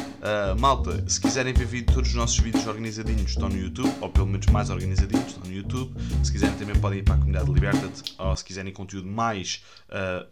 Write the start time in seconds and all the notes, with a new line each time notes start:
0.26 closed hi-hat
0.45 B1
0.58 closed hi-hat
0.77 D#2
0.91 F#2, closed hi-hat
1.23 snare, closed hi-hat
1.55 F#2, kick, snare, closed hi-hat
1.88 B1, kick, closed hi-hat
2.20 B2, closed hi-hat
2.39 kick
2.53 snare, closed hi-hat
2.86 closed hi-hat
3.04 B1, snare
3.18 closed hi-hat
3.37 D#2
3.51 F#2, closed hi-hat
3.83 snare, closed hi-hat
4.15 G#1, kick, closed hi-hat
4.47 F#1, kick, closed hi-hat
4.80 F#2, closed hi-hat
4.98 kick
5.12 snare, closed hi-hat
5.45 closed hi-hat
5.64 F#1
5.77 closed hi-hat
5.96 A#1
6.10 C#2, snare, closed hi-hat
6.42 snare, closed hi-hat
6.61 snare
6.74 G#2, kick, closed hi-hat
7.06 C#2, kick, closed hi-hat
7.39 C#3, closed hi-hat
7.57 kick
7.72 snare, closed hi-hat
8.04 closed hi-hat
8.23 C#2